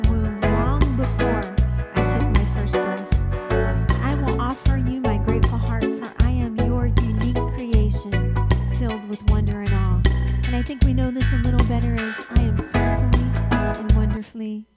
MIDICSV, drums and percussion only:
0, 0, Header, 1, 2, 480
1, 0, Start_track
1, 0, Key_signature, 3, "minor"
1, 0, Tempo, 769231
1, 27, Time_signature, 4, 2, 24, 8
1, 8843, End_track
2, 0, Start_track
2, 0, Title_t, "Drums"
2, 25, Note_on_c, 9, 42, 87
2, 26, Note_on_c, 9, 36, 95
2, 87, Note_off_c, 9, 42, 0
2, 88, Note_off_c, 9, 36, 0
2, 263, Note_on_c, 9, 42, 61
2, 326, Note_off_c, 9, 42, 0
2, 506, Note_on_c, 9, 36, 98
2, 506, Note_on_c, 9, 42, 76
2, 512, Note_on_c, 9, 37, 109
2, 568, Note_off_c, 9, 36, 0
2, 568, Note_off_c, 9, 42, 0
2, 575, Note_off_c, 9, 37, 0
2, 649, Note_on_c, 9, 42, 48
2, 712, Note_off_c, 9, 42, 0
2, 753, Note_on_c, 9, 42, 73
2, 815, Note_off_c, 9, 42, 0
2, 890, Note_on_c, 9, 42, 55
2, 952, Note_off_c, 9, 42, 0
2, 984, Note_on_c, 9, 42, 89
2, 988, Note_on_c, 9, 36, 99
2, 1046, Note_off_c, 9, 42, 0
2, 1051, Note_off_c, 9, 36, 0
2, 1226, Note_on_c, 9, 42, 71
2, 1289, Note_off_c, 9, 42, 0
2, 1374, Note_on_c, 9, 42, 47
2, 1436, Note_off_c, 9, 42, 0
2, 1466, Note_on_c, 9, 36, 106
2, 1466, Note_on_c, 9, 42, 79
2, 1472, Note_on_c, 9, 37, 108
2, 1528, Note_off_c, 9, 36, 0
2, 1529, Note_off_c, 9, 42, 0
2, 1535, Note_off_c, 9, 37, 0
2, 1612, Note_on_c, 9, 42, 47
2, 1674, Note_off_c, 9, 42, 0
2, 1706, Note_on_c, 9, 42, 71
2, 1769, Note_off_c, 9, 42, 0
2, 1854, Note_on_c, 9, 42, 52
2, 1916, Note_off_c, 9, 42, 0
2, 1947, Note_on_c, 9, 42, 86
2, 1949, Note_on_c, 9, 36, 101
2, 2010, Note_off_c, 9, 42, 0
2, 2011, Note_off_c, 9, 36, 0
2, 2187, Note_on_c, 9, 42, 66
2, 2250, Note_off_c, 9, 42, 0
2, 2428, Note_on_c, 9, 36, 92
2, 2429, Note_on_c, 9, 42, 78
2, 2436, Note_on_c, 9, 37, 110
2, 2490, Note_off_c, 9, 36, 0
2, 2492, Note_off_c, 9, 42, 0
2, 2498, Note_off_c, 9, 37, 0
2, 2570, Note_on_c, 9, 42, 50
2, 2633, Note_off_c, 9, 42, 0
2, 2670, Note_on_c, 9, 42, 72
2, 2732, Note_off_c, 9, 42, 0
2, 2810, Note_on_c, 9, 42, 54
2, 2872, Note_off_c, 9, 42, 0
2, 2905, Note_on_c, 9, 42, 98
2, 2908, Note_on_c, 9, 36, 98
2, 2967, Note_off_c, 9, 42, 0
2, 2971, Note_off_c, 9, 36, 0
2, 3149, Note_on_c, 9, 42, 68
2, 3211, Note_off_c, 9, 42, 0
2, 3298, Note_on_c, 9, 42, 51
2, 3360, Note_off_c, 9, 42, 0
2, 3387, Note_on_c, 9, 36, 101
2, 3389, Note_on_c, 9, 42, 79
2, 3395, Note_on_c, 9, 37, 109
2, 3450, Note_off_c, 9, 36, 0
2, 3451, Note_off_c, 9, 42, 0
2, 3457, Note_off_c, 9, 37, 0
2, 3535, Note_on_c, 9, 42, 47
2, 3597, Note_off_c, 9, 42, 0
2, 3628, Note_on_c, 9, 42, 76
2, 3690, Note_off_c, 9, 42, 0
2, 3773, Note_on_c, 9, 42, 51
2, 3836, Note_off_c, 9, 42, 0
2, 3867, Note_on_c, 9, 42, 84
2, 3869, Note_on_c, 9, 36, 100
2, 3930, Note_off_c, 9, 42, 0
2, 3931, Note_off_c, 9, 36, 0
2, 4108, Note_on_c, 9, 42, 61
2, 4171, Note_off_c, 9, 42, 0
2, 4349, Note_on_c, 9, 36, 96
2, 4349, Note_on_c, 9, 42, 75
2, 4355, Note_on_c, 9, 37, 111
2, 4411, Note_off_c, 9, 36, 0
2, 4411, Note_off_c, 9, 42, 0
2, 4418, Note_off_c, 9, 37, 0
2, 4490, Note_on_c, 9, 42, 50
2, 4500, Note_on_c, 9, 37, 65
2, 4553, Note_off_c, 9, 42, 0
2, 4562, Note_off_c, 9, 37, 0
2, 4592, Note_on_c, 9, 42, 68
2, 4654, Note_off_c, 9, 42, 0
2, 4730, Note_on_c, 9, 42, 54
2, 4793, Note_off_c, 9, 42, 0
2, 4823, Note_on_c, 9, 42, 92
2, 4829, Note_on_c, 9, 36, 99
2, 4885, Note_off_c, 9, 42, 0
2, 4892, Note_off_c, 9, 36, 0
2, 5068, Note_on_c, 9, 42, 73
2, 5130, Note_off_c, 9, 42, 0
2, 5218, Note_on_c, 9, 42, 47
2, 5280, Note_off_c, 9, 42, 0
2, 5308, Note_on_c, 9, 36, 94
2, 5308, Note_on_c, 9, 42, 81
2, 5313, Note_on_c, 9, 37, 115
2, 5370, Note_off_c, 9, 36, 0
2, 5370, Note_off_c, 9, 42, 0
2, 5376, Note_off_c, 9, 37, 0
2, 5455, Note_on_c, 9, 42, 46
2, 5517, Note_off_c, 9, 42, 0
2, 5548, Note_on_c, 9, 42, 70
2, 5611, Note_off_c, 9, 42, 0
2, 5695, Note_on_c, 9, 42, 49
2, 5758, Note_off_c, 9, 42, 0
2, 5789, Note_on_c, 9, 42, 89
2, 5791, Note_on_c, 9, 36, 109
2, 5852, Note_off_c, 9, 42, 0
2, 5853, Note_off_c, 9, 36, 0
2, 5935, Note_on_c, 9, 60, 62
2, 5997, Note_off_c, 9, 60, 0
2, 6029, Note_on_c, 9, 42, 69
2, 6091, Note_off_c, 9, 42, 0
2, 6270, Note_on_c, 9, 36, 102
2, 6270, Note_on_c, 9, 42, 86
2, 6276, Note_on_c, 9, 37, 118
2, 6332, Note_off_c, 9, 42, 0
2, 6333, Note_off_c, 9, 36, 0
2, 6339, Note_off_c, 9, 37, 0
2, 6410, Note_on_c, 9, 42, 52
2, 6473, Note_off_c, 9, 42, 0
2, 6511, Note_on_c, 9, 42, 73
2, 6516, Note_on_c, 9, 61, 69
2, 6574, Note_off_c, 9, 42, 0
2, 6579, Note_off_c, 9, 61, 0
2, 6652, Note_on_c, 9, 42, 58
2, 6714, Note_off_c, 9, 42, 0
2, 6747, Note_on_c, 9, 42, 94
2, 6752, Note_on_c, 9, 36, 111
2, 6810, Note_off_c, 9, 42, 0
2, 6814, Note_off_c, 9, 36, 0
2, 6992, Note_on_c, 9, 42, 78
2, 6997, Note_on_c, 9, 60, 46
2, 7054, Note_off_c, 9, 42, 0
2, 7060, Note_off_c, 9, 60, 0
2, 7139, Note_on_c, 9, 42, 55
2, 7202, Note_off_c, 9, 42, 0
2, 7231, Note_on_c, 9, 36, 106
2, 7232, Note_on_c, 9, 42, 81
2, 7238, Note_on_c, 9, 37, 119
2, 7293, Note_off_c, 9, 36, 0
2, 7294, Note_off_c, 9, 42, 0
2, 7300, Note_off_c, 9, 37, 0
2, 7375, Note_on_c, 9, 42, 51
2, 7437, Note_off_c, 9, 42, 0
2, 7471, Note_on_c, 9, 46, 81
2, 7477, Note_on_c, 9, 60, 80
2, 7477, Note_on_c, 9, 61, 81
2, 7534, Note_off_c, 9, 46, 0
2, 7539, Note_off_c, 9, 60, 0
2, 7539, Note_off_c, 9, 61, 0
2, 7619, Note_on_c, 9, 42, 51
2, 7682, Note_off_c, 9, 42, 0
2, 7714, Note_on_c, 9, 36, 116
2, 7714, Note_on_c, 9, 42, 94
2, 7776, Note_off_c, 9, 36, 0
2, 7777, Note_off_c, 9, 42, 0
2, 7856, Note_on_c, 9, 60, 64
2, 7918, Note_off_c, 9, 60, 0
2, 7953, Note_on_c, 9, 42, 68
2, 8015, Note_off_c, 9, 42, 0
2, 8192, Note_on_c, 9, 36, 105
2, 8192, Note_on_c, 9, 42, 80
2, 8199, Note_on_c, 9, 37, 115
2, 8254, Note_off_c, 9, 36, 0
2, 8255, Note_off_c, 9, 42, 0
2, 8261, Note_off_c, 9, 37, 0
2, 8331, Note_on_c, 9, 42, 53
2, 8394, Note_off_c, 9, 42, 0
2, 8432, Note_on_c, 9, 42, 73
2, 8436, Note_on_c, 9, 61, 69
2, 8495, Note_off_c, 9, 42, 0
2, 8499, Note_off_c, 9, 61, 0
2, 8576, Note_on_c, 9, 42, 58
2, 8638, Note_off_c, 9, 42, 0
2, 8669, Note_on_c, 9, 42, 99
2, 8673, Note_on_c, 9, 36, 114
2, 8732, Note_off_c, 9, 42, 0
2, 8736, Note_off_c, 9, 36, 0
2, 8843, End_track
0, 0, End_of_file